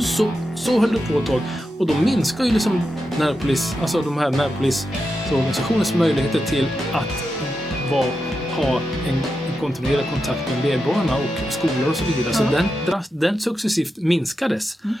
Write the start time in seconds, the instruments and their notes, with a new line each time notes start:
Already playing: analog synth pad E3 B3 F#4
0.03 fingered electric bass E1, overdriven electric guitar E2, kick, open hi-hat
0.34 fingered electric bass E1, overdriven electric guitar E2, open hi-hat
0.65 fingered electric bass E1, overdriven electric guitar E2, snare, open hi-hat
0.82 snare
0.96 fingered electric bass A1, overdriven electric guitar A2, kick, open hi-hat
1.27 fingered electric bass E1, overdriven electric guitar E2, kick, open hi-hat
1.57 muted fingered electric bass stroke, muted overdriven electric guitar stroke, open hi-hat
1.88 fingered electric bass G1, overdriven electric guitar G2, snare, open hi-hat
2.19 fingered electric bass E1, overdriven electric guitar E2, open hi-hat
2.50 fingered electric bass E1, overdriven electric guitar E2, kick, open hi-hat
2.80 fingered electric bass E1, overdriven electric guitar E2, open hi-hat
2.96 snare
3.11 fingered electric bass E1, overdriven electric guitar E2, snare, open hi-hat
3.41 fingered electric bass A1, overdriven electric guitar A2, kick, open hi-hat
3.71 fingered electric bass E1, overdriven electric guitar E2, kick, open hi-hat
4.02 muted overdriven electric guitar stroke, muted fingered electric bass stroke, open hi-hat
4.33 fingered electric bass G1, overdriven electric guitar G2, snare, open hi-hat
4.64 open hi-hat
4.92 fingered electric bass A1, distorted electric guitar A2 E3 A3 C#4, overdriven electric guitar A2, analog synth pad A3 E4 B4, lead electric guitar E5, kick, crash
4.96 overdriven electric guitar E3 A3, distorted electric guitar E4
5.25 fingered electric bass F#2, kick
5.55 fingered electric bass A1, lead electric guitar E5, snare, crash
5.87 fingered electric bass A2
6.03 snare
6.17 fingered electric bass A2, lead electric guitar C#5, kick, crash
6.47 fingered electric bass A1, distorted electric guitar A2 E3 A3 C#4 E4, kick
6.78 fingered electric bass A1, distorted electric guitar A2 E3 A3 C#4 E4, lead electric guitar B4, snare, crash
7.08 fingered electric bass E1, overdriven electric guitar E2 B2, distorted electric guitar E3 G#3 B3 E4, analog synth pad E3 B3 F#4, kick, crash
7.12 overdriven electric guitar E3
7.28 lead electric guitar A4
7.40 fingered electric bass E1, lead electric guitar C#5, crash
7.71 lead electric guitar B4, kick
8.01 fingered electric bass E1, snare, crash
8.32 fingered electric bass E1, kick
8.48 snare
8.61 fingered electric bass E1, distorted electric guitar E3 G#3 B3 E4, kick, crash
8.93 fingered electric bass B1, distorted electric guitar E3 G#3 B3 E4, kick
9.23 fingered electric bass E1, snare, crash
9.84 fingered electric bass E1, overdriven electric guitar A2 E3 A3, distorted electric guitar E3 A3 C#4, analog synth pad A3 E4 B4, lead electric guitar E5, kick, crash
9.89 distorted electric guitar E4
10.15 fingered electric bass D2, kick
10.30 lead electric guitar D5
10.46 fingered electric bass E1, lead electric guitar E5, snare, crash
10.76 fingered electric bass E2
10.93 snare
11.08 fingered electric bass E2, lead electric guitar C#5, kick, crash
11.37 fingered electric bass E1, distorted electric guitar A3 C#4 E4, kick
11.41 distorted electric guitar E3
11.68 fingered electric bass E1, distorted electric guitar E3 A3, lead electric guitar B4, snare, crash
11.72 distorted electric guitar C#4 E4
11.98 fingered electric bass D2, distorted electric guitar D3 A3 D4, overdriven electric guitar D3 A3 D4, analog synth pad D4 A4 E5, kick, crash
12.02 distorted electric guitar F#4
12.30 fingered electric bass D2, lead electric guitar C#5, crash
12.60 lead electric guitar B4, kick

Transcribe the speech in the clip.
så, så, så höll det på ett tag. Och då minskar ju liksom närpolis, alltså de här närpolisorganisationens möjligheter till att vara, ha en, en kontinuerlig kontakt med medborgarna och skolor och så vidare. Så Ja. Mm. den, den successivt minskades.